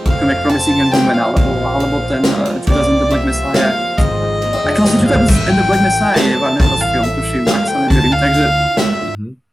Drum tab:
CC |------------------|------------------|------------------|------------------|
RD |x-----x-----x-----|x-----x-----x--x--|x-----x-----x-----|x-----x-----------|
HH |------------------|------------------|------------------|------------------|
SD |------------o-----|------------o-----|------------o-----|------------o-----|
T2 |------------------|------------------|------------------|--------------o---|
FT |------------------|------------------|------------------|----------------o-|
BD |o-----------------|o-----------------|o-----------------|o-----------------|

CC |x-----------------|------------------|------------------|
RD |------------------|------------------|------------------|
HH |------x-----x-----|x-----x-----x-----|x-----x-----x-----|
SD |------------o-----|------------o-----|------------o-----|
T2 |------------------|------------------|------------------|
FT |------------------|------------------|------------------|
BD |o-----------------|o-----------------|o-----------------|